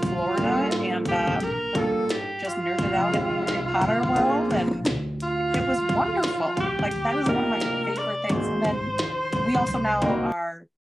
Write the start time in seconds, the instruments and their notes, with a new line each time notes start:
Already playing: alto saxophone F4
0.03 upright bass G1, kick, closed hi-hat
0.35 grand piano G3 A#3 D4 F4 G4, kick, closed hi-hat
0.45 grand piano A4
0.71 upright bass A1, snare, closed hi-hat
1.05 alto saxophone G4, kick, closed hi-hat
1.27 kick
1.40 upright bass A#1, alto saxophone A#4, closed hi-hat
1.73 grand piano G3 A#3 D4 F4 A4, kick, closed hi-hat
1.78 alto saxophone A4
2.09 upright bass G1, alto saxophone G4, snare, closed hi-hat
2.45 alto saxophone F4, closed hi-hat
2.79 upright bass F1, kick, closed hi-hat
3.11 grand piano G#3 C4 D#4 F4 G4, kick, closed hi-hat
3.47 upright bass C2, snare, closed hi-hat
3.81 kick, closed hi-hat
4.03 kick
4.15 upright bass A#1, grand piano A#3 C4 D4 F4 G#4, closed hi-hat
4.51 kick, closed hi-hat
4.85 upright bass D2, snare, closed hi-hat
5.20 alto saxophone F4, closed hi-hat
5.54 upright bass D#2, kick, closed hi-hat
5.89 kick, closed hi-hat
6.23 upright bass F2, snare, closed hi-hat
6.57 alto saxophone G4, kick, closed hi-hat
6.79 kick
6.91 upright bass D2, closed hi-hat
7.26 grand piano A#3 D4 D#4 F4 G4, alto saxophone A#4, kick, closed hi-hat
7.60 upright bass F1, snare, closed hi-hat
7.96 alto saxophone D5, closed hi-hat
8.29 upright bass G#1, grand piano A#3 C4 D#4 F#4 G#4, alto saxophone C5, kick, closed hi-hat
8.64 kick, closed hi-hat
8.98 upright bass D#2, snare, closed hi-hat
9.33 kick, closed hi-hat
9.55 kick
9.67 upright bass C2, closed hi-hat
10.02 grand piano A#3 C4 D#4 F#4 A#4, kick, closed hi-hat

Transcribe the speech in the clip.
Florida and um, just nerded out at Harry Potter World. And it was wonderful. Like that is one of my favorite things. And then we also now are